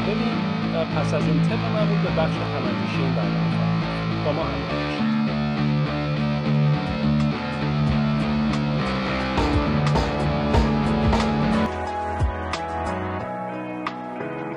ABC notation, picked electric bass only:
X:1
M:4/4
L:1/8
Q:1/4=103
K:D
V:1 name="Picked electric bass" clef=bass
A,,, G,, A,,, A,,, A,,, A,,, A,,, C,, | A,,, G,, A,,, A,,, A,,, A,,, A,,, C,, | D,, B,, D,, D,, D,, D,, D,, F,, | D,, B,, D,, D,, D,, D,, =C,, C,, |
D,, B,, D,, D,, D,, D,, D,, F,, |]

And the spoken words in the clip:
ببینیم و پس از اون طبق معمول به بخش هماندیشی این برنامه خواهیم رفت. با ما همراه باشید.